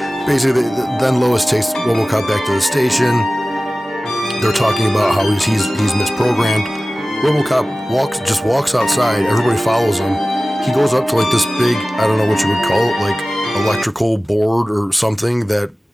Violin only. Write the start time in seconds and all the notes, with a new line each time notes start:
0.00 A5
0.21 G5
0.40 F5
0.60 G5
1.75 D6
1.94 D#6
2.14 D6
2.32 C6
2.50 A#5
2.71 A5
2.90 A#5
4.06 D6
4.25 D#6
4.43 F6
4.62 D6
4.82 D#6
5.01 F6
5.19 G6
5.40 D#6
5.59 F6
5.79 D#6
6.18 D#6
6.38 C#6
6.57 D#6
6.78 C#6
6.98 C6
7.38 A5
7.60 G5
8.80 A#5
9.01 C6
9.20 A#5
9.39 A5
9.58 G5
9.78 F5
9.98 G5
11.16 D6
11.36 D#6
11.56 D6
11.75 C6
11.95 A#5
12.13 A5
12.31 A#5
13.26 C6
13.45 D6
13.64 D#6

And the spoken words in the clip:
basically then Lois takes RoboCop back to the station. They're talking about how he's he's he's misprogrammed. RoboCop walks just walks outside. Everybody follows him. He goes up to like this big I don't know what you would call it like electrical board or something that